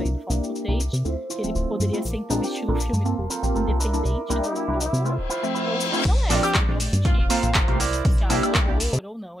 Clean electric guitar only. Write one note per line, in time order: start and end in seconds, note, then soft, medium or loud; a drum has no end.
0.00 0.20 D4 medium
0.00 0.20 E4 medium
0.00 0.21 A#4 loud
0.29 0.43 D4 loud
0.29 0.43 E4 loud
0.29 0.43 A#4 loud
0.55 muted clean electric guitar stroke soft
0.68 0.80 D4 medium
0.68 0.80 E4 medium
0.68 0.80 A#4 medium
0.93 muted clean electric guitar stroke soft
1.30 1.43 E4 loud
1.30 1.43 F4 loud
1.30 1.44 C5 loud
1.55 1.93 E4 medium
1.55 1.93 F4 medium
1.55 1.93 C5 medium
2.30 2.43 D4 loud
2.30 2.43 A4 loud
2.30 2.43 A#4 loud
2.55 muted clean electric guitar stroke soft
2.68 2.80 D4 medium
2.68 2.80 A4 medium
2.68 2.80 A#4 medium
2.93 muted clean electric guitar stroke soft
3.30 3.43 C4 loud
3.30 3.43 F4 medium
3.30 3.43 A4 loud
3.30 3.44 A#4 loud
3.54 3.80 C4 medium
3.54 3.79 F4 medium
3.54 3.80 A4 medium
3.54 3.79 A#4 medium
3.80 4.20 D4 medium
3.80 4.21 E4 medium
3.80 4.21 A#4 medium
4.29 4.43 D4 loud
4.29 4.43 E4 loud
4.29 4.43 A#4 loud
4.55 muted clean electric guitar stroke soft
4.68 4.80 D4 medium
4.68 4.80 E4 medium
4.68 4.80 A#4 medium
4.93 muted clean electric guitar stroke soft
5.29 5.43 E4 loud
5.29 5.43 F4 loud
5.29 5.43 C5 loud
5.55 5.93 E4 medium
5.55 5.93 F4 medium
5.55 5.93 C5 medium
6.29 6.43 F4 loud
6.29 6.43 A4 loud
6.29 6.43 A#4 loud
6.29 6.43 D5 loud
7.05 muted clean electric guitar stroke soft
7.18 muted clean electric guitar stroke medium
7.29 7.49 F4 loud
7.29 7.49 A4 medium
7.29 7.49 A#4 loud
7.29 7.49 C5 loud
7.68 7.79 F4 medium
7.68 7.80 A4 medium
7.68 7.79 A#4 medium
7.68 7.79 C5 loud
7.79 8.20 E4 loud
7.79 8.21 A#4 medium
7.79 8.21 C5 loud
7.79 8.21 D5 medium
8.29 8.43 E4 loud
8.29 8.43 A#4 medium
8.29 8.43 C5 loud
8.29 8.43 E5 loud
8.54 muted clean electric guitar stroke soft